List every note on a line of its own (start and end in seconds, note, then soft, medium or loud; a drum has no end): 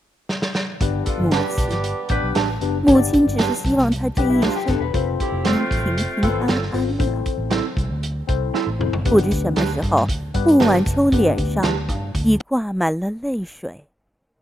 0.29 snare medium
0.42 snare medium
0.55 snare medium
0.81 1.02 G1 loud
0.81 1.40 B3 medium
0.81 1.40 D4 medium
0.81 1.40 G4 medium
0.81 1.41 B4 medium
0.81 kick loud
0.81 closed hi-hat medium
1.06 1.27 D4 medium
1.06 1.27 F4 medium
1.06 1.27 A4 medium
1.06 kick medium
1.06 closed hi-hat medium
1.19 1.40 G1 medium
1.31 2.06 B3 medium
1.31 2.06 D4 loud
1.31 1.44 D4 medium
1.31 2.06 G4 loud
1.31 1.44 G4 medium
1.31 1.45 B4 medium
1.31 snare loud
1.31 closed hi-hat medium
1.58 1.71 B1 medium
1.58 kick medium
1.58 closed hi-hat medium
1.70 1.92 G1 medium
1.70 snare soft
1.70 closed hi-hat soft
1.84 closed hi-hat medium
2.09 2.20 A1 medium
2.09 2.39 B3 medium
2.09 2.31 D4 medium
2.09 2.40 D4 medium
2.09 2.31 G4 medium
2.09 2.40 G4 medium
2.09 2.31 B4 medium
2.09 2.40 B4 medium
2.09 kick medium
2.09 closed hi-hat medium
2.23 2.33 B1 medium
2.35 2.57 A1 medium
2.35 2.47 D4 medium
2.35 2.48 G4 medium
2.35 2.48 B4 medium
2.35 snare loud
2.35 closed hi-hat medium
2.61 2.82 F#1 medium
2.61 2.76 B3 medium
2.61 2.76 D4 medium
2.61 2.77 G4 medium
2.61 2.77 B4 medium
2.61 closed hi-hat medium
2.87 3.08 G1 medium
2.87 3.47 B3 medium
2.87 3.47 D4 medium
2.87 3.47 G4 medium
2.87 2.94 C#5 medium
2.87 kick loud
2.87 closed hi-hat medium
2.95 3.50 D5 medium
3.13 kick medium
3.13 closed hi-hat medium
3.26 3.47 G1 medium
3.39 3.51 D4 medium
3.39 3.51 G4 medium
3.39 3.52 B4 medium
3.39 snare loud
3.39 closed hi-hat medium
3.64 3.75 B1 medium
3.64 kick medium
3.64 closed hi-hat medium
3.77 4.09 C2 medium
3.77 snare soft
3.92 closed hi-hat medium
4.17 4.48 B1 medium
4.17 4.46 B3 medium
4.17 4.47 D4 medium
4.17 4.47 G4 medium
4.17 4.29 G4 medium
4.17 4.47 B4 medium
4.17 kick medium
4.17 closed hi-hat medium
4.30 4.42 E4 medium
4.42 4.54 D4 medium
4.42 4.55 F4 medium
4.42 4.54 G4 medium
4.42 4.55 B4 medium
4.42 snare loud
4.42 closed hi-hat medium
4.56 4.68 G4 medium
4.56 snare soft
4.68 4.79 G1 medium
4.68 4.83 B3 medium
4.68 4.83 D4 medium
4.68 4.83 G4 medium
4.68 4.80 A4 medium
4.68 4.83 B4 medium
4.68 kick medium
4.68 snare soft
4.68 closed hi-hat medium
4.81 4.91 E1 medium
4.81 5.05 B4 medium
4.93 5.15 F1 loud
4.93 5.53 C4 medium
4.93 5.53 F4 medium
4.93 5.53 A4 medium
4.93 5.53 C5 medium
4.93 kick loud
4.93 closed hi-hat medium
5.20 5.41 C4 medium
5.20 5.41 E4 medium
5.20 5.41 G4 medium
5.20 kick medium
5.20 closed hi-hat medium
5.32 5.53 F1 medium
5.45 6.19 A3 medium
5.45 5.57 C4 medium
5.45 6.19 C4 loud
5.45 5.57 F4 medium
5.45 6.19 F4 loud
5.45 5.58 A4 medium
5.45 snare loud
5.45 closed hi-hat medium
5.71 5.81 A1 medium
5.71 kick medium
5.71 closed hi-hat medium
5.84 6.05 F1 medium
5.98 closed hi-hat medium
6.22 6.33 G1 medium
6.22 6.43 C4 medium
6.22 6.52 C4 medium
6.22 6.43 F4 medium
6.22 6.52 F4 medium
6.22 6.44 A4 medium
6.22 6.53 A4 medium
6.22 6.53 B4 medium
6.22 kick loud
6.22 closed hi-hat medium
6.35 6.46 A1 medium
6.48 6.70 G1 medium
6.48 6.60 C4 medium
6.48 6.61 F4 medium
6.48 6.61 A4 medium
6.48 snare loud
6.48 closed hi-hat medium
6.63 snare soft
6.74 6.95 G#1 medium
6.74 6.89 C4 medium
6.74 6.89 F4 medium
6.74 6.89 A4 medium
6.74 6.89 C5 medium
6.74 open hi-hat soft
6.99 7.21 A1 loud
6.99 7.58 C4 medium
6.99 7.58 E4 medium
6.99 7.59 A4 medium
6.99 7.59 C5 medium
6.99 kick loud
6.99 closed hi-hat medium
7.26 kick medium
7.26 closed hi-hat medium
7.38 7.59 A1 medium
7.51 7.63 C4 medium
7.51 7.63 E4 medium
7.51 7.64 A4 medium
7.51 snare loud
7.51 closed hi-hat medium
7.77 7.87 C2 medium
7.77 kick medium
7.77 closed hi-hat medium
7.89 8.21 D2 medium
8.03 closed hi-hat medium
8.27 8.50 C2 medium
8.27 8.58 C4 medium
8.27 8.58 E4 medium
8.27 8.58 A4 medium
8.27 8.58 C5 medium
8.27 kick medium
8.27 closed hi-hat medium
8.54 8.66 C4 medium
8.54 8.66 E4 medium
8.54 8.67 A4 medium
8.54 snare medium
8.67 8.77 A1 medium
8.79 8.90 F1 medium
8.79 8.94 C4 medium
8.79 8.95 E4 medium
8.79 8.95 A4 medium
8.79 8.95 C5 medium
8.79 mid tom medium
8.92 9.03 F#1 medium
8.92 floor tom medium
9.05 9.27 G1 medium
9.05 9.64 B3 medium
9.05 9.65 D4 medium
9.05 9.65 G4 medium
9.05 9.65 B4 medium
9.05 kick loud
9.05 closed hi-hat medium
9.18 closed hi-hat medium
9.31 9.52 D2 medium
9.31 kick medium
9.31 closed hi-hat medium
9.56 9.78 D2 medium
9.56 9.69 D4 medium
9.56 9.69 G4 medium
9.56 9.70 B4 medium
9.56 snare loud
9.56 closed hi-hat medium
9.82 10.09 G2 medium
9.82 kick medium
9.82 closed hi-hat medium
9.96 snare soft
10.09 10.30 D2 medium
10.09 kick medium
10.09 closed hi-hat medium
10.34 10.56 G2 medium
10.34 10.78 B3 medium
10.34 10.79 D4 medium
10.34 10.79 G4 medium
10.34 10.79 B4 medium
10.34 kick medium
10.34 closed hi-hat medium
10.48 closed hi-hat soft
10.60 10.81 G1 medium
10.60 10.72 D4 medium
10.60 10.72 G4 medium
10.60 10.73 B4 medium
10.60 snare medium
10.60 closed hi-hat medium
10.74 snare soft
10.86 11.07 F#1 medium
10.86 kick medium
10.86 closed hi-hat soft
11.12 11.33 G1 loud
11.12 11.71 B3 medium
11.12 11.71 D4 medium
11.12 11.71 G4 medium
11.12 11.72 B4 medium
11.12 kick loud
11.12 closed hi-hat medium
11.38 11.59 D2 medium
11.38 kick medium
11.38 closed hi-hat medium
11.63 11.89 D2 medium
11.63 11.75 D4 medium
11.63 11.75 G4 medium
11.63 11.76 B4 medium
11.63 snare loud
11.63 closed hi-hat medium
11.89 12.10 G2 medium
11.89 kick medium
11.89 closed hi-hat medium
12.15 12.36 D2 loud
12.15 kick medium
12.15 closed hi-hat medium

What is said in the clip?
母亲，母亲只是希望他这一生能平平安安呢。不知什么时候，穆晚秋脸上已挂满了泪水。